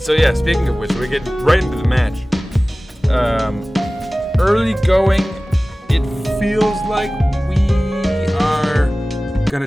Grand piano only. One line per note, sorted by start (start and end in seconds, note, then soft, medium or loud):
0.00 0.21 B4 loud
0.17 0.70 D#3 medium
0.17 0.70 F#3 medium
0.17 0.70 A#3 medium
0.17 0.56 A#4 loud
0.54 1.28 G#4 medium
1.26 1.93 F#4 medium
1.61 2.13 D#3 medium
1.61 2.13 A3 soft
1.61 2.13 C#4 medium
3.04 4.07 C#3 medium
3.04 4.08 G#3 medium
3.04 4.08 C4 medium
3.77 4.13 F5 medium
4.12 4.48 D#5 medium
4.48 4.72 C#5 medium
4.72 4.96 C5 medium
4.95 5.98 C#5 medium
5.89 8.72 C3 medium
5.89 6.95 C#3 medium
5.89 6.95 G#3 medium
6.25 6.59 D#5 medium
6.62 6.98 G#5 loud
6.96 7.29 C#3 medium
6.96 7.29 G#3 medium
6.96 7.29 C4 medium
6.96 7.21 G5 loud
7.20 7.33 F5 medium
7.33 7.70 C#5 medium
7.69 7.93 C5 medium
7.92 8.05 C#5 medium
8.04 8.71 D#5 medium
8.74 9.50 A#3 medium
8.74 9.50 C#4 medium
8.74 9.50 F4 medium
8.74 9.50 G#4 medium
8.74 9.50 C5 medium